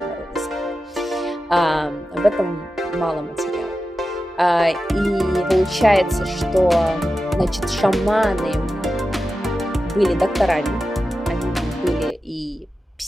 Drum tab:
HH |----------------|----------------|xxxxxxxxxxxxxxxx|xxxxxxxxxxxxxxxx|
CP |----------------|----------------|------------x---|------------x---|
SD |----------------|----------------|----o-------o---|----o-------o---|
BD |----------------|----------------|o-------o-o-----|o-------o-------|

HH |xxxxxxxxxxxxxxxx|
CP |------------x---|
SD |----o-------o---|
BD |o-------o-o-----|